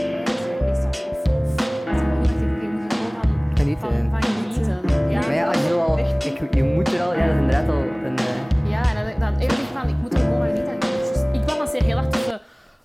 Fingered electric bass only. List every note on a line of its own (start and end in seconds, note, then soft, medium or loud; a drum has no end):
0.61 0.90 C2 medium
1.12 muted fingered electric bass stroke soft
1.26 1.55 D2 medium
1.92 2.51 C#2 medium
3.24 3.53 D2 medium
3.76 muted fingered electric bass stroke soft
3.90 4.20 C#2 medium
4.56 4.72 D2 medium
4.89 5.18 D2 loud
5.88 6.17 C2 loud
6.39 muted fingered electric bass stroke soft
6.53 6.83 D2 medium
7.20 7.79 C#2 loud
8.51 8.81 D2 medium
9.03 muted fingered electric bass stroke soft
9.18 9.47 C#2 medium
9.84 10.00 D2 medium
10.16 10.46 D2 loud
11.15 11.45 C2 medium
11.67 muted fingered electric bass stroke soft
11.81 12.10 D2 medium